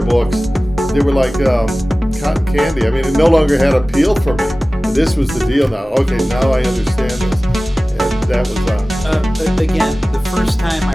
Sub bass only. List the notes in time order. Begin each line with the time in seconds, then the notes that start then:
0.21 F#1
0.44 F#1
0.67 F#1
0.78 F#1
0.89 F#1
1.12 F#1
1.34 F#1
1.57 F#1
1.68 F#1
1.79 F#1
2.02 F#1
2.24 F#1
2.47 F#1
2.58 F#1
2.70 F#1
2.92 F#1
3.15 F#1
3.37 F#1
3.48 F#1
3.60 F#1
3.82 F#1
4.05 F#1
4.28 F#1
4.39 F#1
4.50 F#1
4.73 F#1
4.95 F#1
5.18 F#1
5.29 F#1
5.40 F#1
6.08 F#1
6.19 F#1
6.30 F#1
6.53 F#1
6.76 F#1
6.98 F#1
7.09 F#1
7.21 F#1
7.43 F#1
7.66 F#1
7.88 F#1
8.00 F#1
8.11 F#1
8.34 F#1
8.56 F#1
8.79 F#1
8.90 F#1
9.01 F#1
9.24 F#1
9.46 F#1
9.69 F#1
9.80 F#1
9.91 F#1
10.14 F#1
10.37 F#1
10.59 F#1
10.70 F#1
10.82 F#1